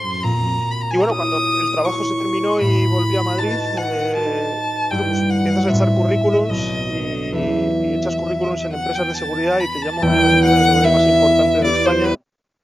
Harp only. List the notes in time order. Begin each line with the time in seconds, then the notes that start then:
Already playing: A2 C4 F#4 A4
0.23 A#2
1.09 E4 F#4 C#5
1.85 E4 F#4 C#5
2.61 A2
3.38 D#4 F#4 B4
4.16 D#4 F#4 B4
4.91 G2 E4 G4 B4
5.69 A2 C4 F#4 A4
6.49 B1 B3 F#4 A4
7.32 E2 B3 E4
7.37 G4
10.02 E2
10.84 B3 E4 G4
11.61 B3 E4
11.66 G4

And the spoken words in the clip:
Y bueno, cuando el trabajo se terminó y volví a Madrid, eh, pues empiezas a echar currículums y, echas currículums en empresas de seguridad y te llama una de las empresas de seguridad más importantes de España